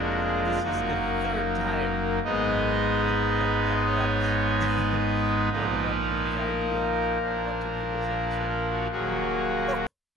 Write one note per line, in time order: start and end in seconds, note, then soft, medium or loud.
0.00 0.59 F1 medium
0.00 0.59 F2 medium
0.00 0.59 G#3 soft
0.00 0.58 A#3 soft
0.00 0.59 D4 soft
0.00 0.20 F#4 medium
0.23 0.40 G#4 medium
0.44 0.61 F4 medium
0.63 2.19 F#1 medium
0.63 2.19 F#2 medium
0.63 2.19 A#3 medium
0.63 2.19 D#4 soft
0.63 1.41 F#4 medium
2.24 5.49 G#1 medium
2.24 5.49 G#2 medium
2.24 5.49 G#3 medium
2.24 5.49 B3 medium
2.24 5.49 D#4 medium
2.24 3.01 D#5 loud
3.04 3.82 B4 loud
3.85 4.66 C#5 loud
4.68 5.50 B4 loud
5.52 7.18 A#1 medium
5.52 7.18 A#2 medium
5.52 7.18 F3 medium
5.52 7.18 A#3 medium
5.52 7.18 D#4 soft
5.52 6.34 B4 loud
6.38 8.03 A#4 medium
7.22 8.87 A#1 medium
7.22 8.87 A#2 soft
7.22 8.87 F3 soft
7.22 8.87 A#3 soft
7.22 8.87 D4 soft
8.07 8.25 A#4 medium
8.28 8.46 B4 medium
8.49 8.67 A#4 medium
8.69 8.87 F#4 medium
8.91 9.87 D#1 medium
8.91 9.87 D#2 medium
8.91 9.87 F#3 soft
8.91 9.87 A#3 soft
8.91 9.72 F#4 soft
8.91 9.72 G#4 medium
9.74 9.87 F#4 medium